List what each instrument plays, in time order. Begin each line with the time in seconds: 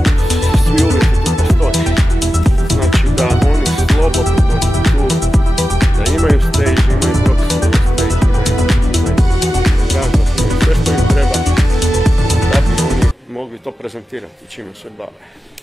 Already playing: analog synth pad E3 B3 D4 F#4
0.06 analog synth bass E1, synth arpeggio sound D4 D5, analog synth lead A4, violin section A5, kick, clap, shaker
0.18 analog synth bass E1, synth arpeggio sound B3 B4, shaker
0.30 analog synth bass E1, synth arpeggio sound B3 B4, open hi-hat, shaker
0.42 analog synth bass E1, synth arpeggio sound B4 B5, shaker
0.54 analog synth bass E1, synth arpeggio sound D4 D5, kick, shaker
0.66 analog synth bass E2, synth arpeggio sound D4 D5, mid tom, shaker
0.78 analog synth bass E1, synth arpeggio sound B3 B4, mid tom, open hi-hat, shaker
0.90 analog synth bass E1, synth arpeggio sound B3 B4, shaker
1.02 analog synth bass E2, synth arpeggio sound D4 D5, kick, clap, mid tom, shaker
1.14 analog synth bass E1, synth arpeggio sound A3 A4, shaker
1.26 analog synth bass E2, synth arpeggio sound B3 B4, open hi-hat, shaker
1.38 analog synth bass E1, synth arpeggio sound B3 B4, shaker
1.50 analog synth bass E1, analog synth pad E3 G3 E4 B4, synth arpeggio sound E4 E5, analog synth lead E4, violin section E5, kick, shaker
1.62 analog synth bass E1, synth arpeggio sound E4 E5, shaker
1.74 analog synth bass E2, synth arpeggio sound B4 B5, open hi-hat, shaker
1.86 analog synth bass E1, synth arpeggio sound G4 G5, shaker
1.98 analog synth bass E1, synth arpeggio sound G4 G5, kick, clap, shaker
2.10 analog synth bass E1, synth arpeggio sound F#4 F#5, shaker
2.22 analog synth bass E1, synth arpeggio sound E4 E5, open hi-hat, shaker
2.34 analog synth bass E1, synth arpeggio sound E5 E6, shaker
2.46 analog synth bass E1, synth arpeggio sound G4 G5, kick, shaker
2.58 analog synth bass E2, synth arpeggio sound G4 G5, shaker
2.70 analog synth bass E1, synth arpeggio sound E4 E5, mid tom, open hi-hat, shaker
2.82 analog synth bass E1, synth arpeggio sound E4 E5, shaker
2.94 analog synth bass E2, synth arpeggio sound G4 G5, kick, clap, shaker
3.06 analog synth bass E2, synth arpeggio sound D4 D5, mid tom, shaker
3.18 analog synth bass E2, synth arpeggio sound E4 E5, analog synth lead F#4, violin section F#5, open hi-hat, shaker
3.30 analog synth bass E1, synth arpeggio sound E4 E5, mid tom, shaker
3.42 analog synth bass E1, synth arpeggio sound E4 E5, kick, shaker
3.54 analog synth bass E1, synth arpeggio sound E4 E5, shaker
3.66 analog synth bass E2, synth arpeggio sound B4 B5, open hi-hat, shaker
3.78 analog synth bass E1, synth arpeggio sound G4 G5, shaker
3.90 analog synth bass E1, synth arpeggio sound G4 G5, violin section G5, kick, clap, shaker
4.02 analog synth bass E1, synth arpeggio sound F#4 F#5, shaker
4.14 analog synth bass E1, synth arpeggio sound E4 E5, open hi-hat, shaker
4.26 analog synth bass E1, synth arpeggio sound E5 E6, shaker
4.38 analog synth bass E1, synth arpeggio sound G4 G5, kick, shaker
4.50 analog synth bass E2, synth arpeggio sound G4 G5, mid tom, shaker
4.62 analog synth bass E1, synth arpeggio sound E4 E5, mid tom, open hi-hat, shaker
4.74 analog synth bass E1, synth arpeggio sound E4 E5, shaker
4.86 analog synth bass E2, synth arpeggio sound G4 G5, kick, clap, mid tom, shaker
4.98 analog synth bass E2, synth arpeggio sound D4 D5, shaker
5.10 analog synth bass E2, synth arpeggio sound E4 E5, open hi-hat, shaker
5.22 analog synth bass E1, synth arpeggio sound E4 E5, shaker
5.34 analog synth bass E1, synth arpeggio sound E4 E5, analog synth lead G4, analog synth pad A4, violin section G5, kick, shaker
5.46 analog synth bass E1, synth arpeggio sound E4 E5, shaker
5.58 analog synth bass E2, synth arpeggio sound B4 B5, open hi-hat, shaker
5.70 analog synth bass E1, synth arpeggio sound G4 G5, shaker
5.82 analog synth bass E1, synth arpeggio sound G4 G5, kick, clap, shaker
5.94 analog synth bass E1, synth arpeggio sound F#4 F#5, shaker
6.06 analog synth bass E1, synth arpeggio sound E4 E5, open hi-hat, shaker
6.18 analog synth bass E1, synth arpeggio sound E5 E6, shaker
6.30 analog synth bass E1, synth arpeggio sound G4 G5, kick, shaker
6.42 analog synth bass E2, synth arpeggio sound G4 G5, shaker
6.54 analog synth bass E1, synth arpeggio sound E4 E5, mid tom, open hi-hat, shaker
6.66 analog synth bass E1, synth arpeggio sound E4 E5, shaker
6.78 analog synth bass E2, synth arpeggio sound G4 G5, kick, clap, shaker
6.90 analog synth bass E2, synth arpeggio sound D4 D5, mid tom, shaker
7.02 analog synth bass E2, analog synth lead D4, synth arpeggio sound E4 E5, violin section D5, open hi-hat, shaker
7.14 analog synth bass E1, synth arpeggio sound E4 E5, mid tom, shaker
7.26 analog synth bass E1, synth arpeggio sound E4 E5, kick, shaker
7.38 analog synth bass E1, synth arpeggio sound E4 E5, shaker
7.50 analog synth bass E2, synth arpeggio sound B4 B5, open hi-hat, shaker
7.62 analog synth bass E1, synth arpeggio sound G4 G5, shaker
7.74 analog synth bass E1, analog synth lead B3, synth arpeggio sound G4 G5, violin section B4, kick, clap, shaker
7.86 analog synth bass E1, synth arpeggio sound F#4 F#5, shaker
7.98 analog synth bass E1, synth arpeggio sound E4 E5, open hi-hat, shaker
8.10 analog synth bass E1, synth arpeggio sound E5 E6, shaker
8.22 analog synth bass E1, synth arpeggio sound G4 G5, kick, shaker
8.34 analog synth bass E1, synth arpeggio sound G4 G5, mid tom, shaker
8.46 analog synth bass E1, synth arpeggio sound E4 E5, mid tom, open hi-hat, shaker
8.58 analog synth bass E1, synth arpeggio sound E4 E5, shaker
8.70 analog synth bass E1, synth arpeggio sound G4 G5, kick, clap, mid tom, shaker
8.82 analog synth bass B1, synth arpeggio sound D4 D5, shaker
8.94 analog synth bass E1, synth arpeggio sound E4 E5, open hi-hat, shaker
9.06 analog synth bass E1, synth arpeggio sound E4 E5, shaker
9.18 analog synth bass E1, synth arpeggio sound B3 B4, analog synth pad B3 D4 F#4, analog synth lead F#4, violin section F#5, kick, ride, shaker
9.30 analog synth bass E1, synth arpeggio sound B3 B4, shaker
9.42 analog synth bass E2, synth arpeggio sound F#4 F#5, open hi-hat, shaker
9.54 analog synth bass E1, synth arpeggio sound D4 D5, shaker
9.66 analog synth bass E1, synth arpeggio sound D4 D5, kick, clap, ride, shaker
9.78 analog synth bass E1, synth arpeggio sound B3 B4, shaker
9.90 analog synth bass E1, synth arpeggio sound B3 B4, open hi-hat, shaker
10.02 analog synth bass E1, synth arpeggio sound B4 B5, shaker
10.14 analog synth bass E1, synth arpeggio sound D4 D5, kick, ride, shaker
10.26 analog synth bass E2, synth arpeggio sound D4 D5, shaker
10.38 analog synth bass E1, synth arpeggio sound B3 B4, mid tom, open hi-hat, shaker
10.50 analog synth bass E1, synth arpeggio sound B3 B4, shaker
10.62 analog synth bass E2, synth arpeggio sound D4 D5, kick, clap, ride, shaker
10.74 analog synth bass E2, synth arpeggio sound A3 A4, mid tom, shaker
10.86 analog synth bass E2, synth arpeggio sound B3 B4, analog synth lead F#4, violin section F#5, open hi-hat, shaker
10.98 analog synth bass E1, synth arpeggio sound B3 B4, mid tom, shaker
11.10 analog synth bass E1, synth arpeggio sound B3 B4, kick, ride, shaker
11.22 analog synth bass E1, synth arpeggio sound B3 B4, shaker
11.34 analog synth bass E2, synth arpeggio sound F#4 F#5, open hi-hat, shaker
11.46 analog synth bass E1, synth arpeggio sound D4 D5, shaker
11.58 analog synth bass E1, synth arpeggio sound D4 D5, analog synth lead A4, violin section A5, kick, clap, ride, shaker
11.70 analog synth bass E1, synth arpeggio sound B3 B4, shaker
11.82 analog synth bass E1, synth arpeggio sound B3 B4, open hi-hat, shaker
11.94 analog synth bass E1, synth arpeggio sound B4 B5, shaker
12.06 analog synth bass E1, synth arpeggio sound D4 D5, kick, ride, shaker
12.18 analog synth bass E2, synth arpeggio sound D4 D5, mid tom, shaker
12.30 analog synth bass E1, synth arpeggio sound B3 B4, mid tom, open hi-hat, shaker
12.42 analog synth bass E1, synth arpeggio sound B3 B4, shaker
12.54 analog synth bass E2, synth arpeggio sound D4 D5, kick, clap, mid tom, ride, shaker
12.66 analog synth bass E2, synth arpeggio sound A3 A4, shaker
12.78 analog synth bass E2, synth arpeggio sound B3 B4, open hi-hat, shaker
12.90 analog synth bass E1, synth arpeggio sound B3 B4, shaker
13.02 analog synth bass E1, synth arpeggio sound B3 B4, analog synth lead D4, violin section D5, kick, ride, shaker